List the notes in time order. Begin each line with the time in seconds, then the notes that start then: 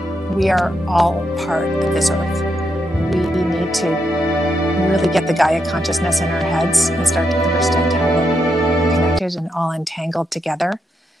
Already playing: E2 E3 G3 B3 D4 B4 D5
0.39 E2 E3 G3 C4 D4 C5 D5
1.24 G4
2.10 C5
2.93 E2 A3 D4 E4 F#4 D5 F#5
5.46 E2 E3 B3 D4 E4 G4 D5 E5
5.91 E5
7.16 B4
7.59 G4 F#5
8.00 A4